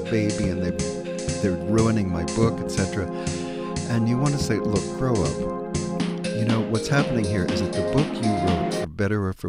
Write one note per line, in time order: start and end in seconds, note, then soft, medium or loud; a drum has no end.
0.00 5.96 F3 medium
0.00 2.01 G#3 medium
0.00 2.01 C4 medium
0.00 5.96 C4 medium
0.00 2.01 F4 medium
0.00 2.01 G#4 medium
0.00 5.96 G#4 medium
0.00 2.01 C5 medium
0.05 1.04 C5 loud
0.30 open hi-hat medium
0.44 high conga loud
0.44 low conga medium
0.69 high conga medium
0.79 open hi-hat medium
0.79 high conga medium
0.79 low conga medium
1.05 1.75 C5 medium
1.19 open hi-hat soft
1.28 open hi-hat medium
1.28 low conga medium
1.43 high conga medium
1.78 open hi-hat medium
1.78 low conga loud
2.03 5.97 G#3 medium
2.03 5.97 C4 medium
2.03 5.97 F4 medium
2.03 5.97 G#4 medium
2.03 5.97 C5 medium
2.28 open hi-hat medium
2.42 high conga loud
2.42 low conga loud
2.67 high conga medium
2.77 open hi-hat medium
2.77 high conga medium
2.77 low conga medium
3.26 open hi-hat medium
3.26 high conga medium
3.26 low conga medium
3.76 open hi-hat medium
3.76 low conga loud
4.26 open hi-hat medium
4.40 high conga medium
4.40 low conga medium
4.65 high conga medium
4.75 open hi-hat medium
4.75 high conga medium
4.75 low conga medium
5.15 open hi-hat soft
5.25 open hi-hat medium
5.25 low conga medium
5.40 high conga medium
5.74 open hi-hat medium
5.74 low conga loud
6.00 6.08 F3 loud
6.00 8.85 F3 medium
6.00 8.85 C4 medium
6.00 8.85 G#4 medium
6.00 snare soft
6.00 tambourine medium
6.00 riser medium
6.24 6.38 G#3 medium
6.24 6.75 C5 medium
6.24 tambourine medium
6.39 6.49 G#3 medium
6.39 tambourine soft
6.49 snare soft
6.49 tambourine soft
6.74 6.88 D#4 medium
6.74 6.98 A#4 medium
6.74 tambourine medium
6.88 6.98 D#3 medium
6.88 7.35 G#3 loud
6.88 7.35 C4 medium
6.88 7.35 F4 medium
6.88 7.35 G#4 medium
6.88 7.35 C5 loud
6.88 tambourine soft
6.99 7.12 F3 medium
6.99 7.45 C5 loud
6.99 snare medium
6.99 tambourine medium
7.14 7.19 G#3 loud
7.24 tambourine medium
7.38 7.71 G#3 medium
7.38 7.48 A#3 medium
7.38 7.71 C4 medium
7.38 7.71 F4 medium
7.38 7.71 G#4 medium
7.38 7.71 C5 medium
7.38 tambourine soft
7.48 7.57 F3 loud
7.48 7.75 C5 loud
7.48 snare medium
7.48 tambourine soft
7.63 tambourine soft
7.73 8.84 G#3 medium
7.73 7.87 G#3 loud
7.73 8.84 C4 medium
7.73 8.84 F4 medium
7.73 8.84 G#4 medium
7.73 8.84 C5 loud
7.73 7.98 D#5 loud
7.73 tambourine medium
7.87 7.98 G#3 medium
7.87 tambourine soft
7.98 snare medium
7.98 tambourine medium
8.23 8.37 D#4 medium
8.23 8.73 F5 medium
8.23 tambourine medium
8.37 8.47 D#3 medium
8.37 tambourine soft
8.47 8.61 F3 medium
8.47 snare medium
8.47 tambourine medium
8.62 8.68 G#3 loud
8.72 8.85 D#5 medium
8.72 tambourine loud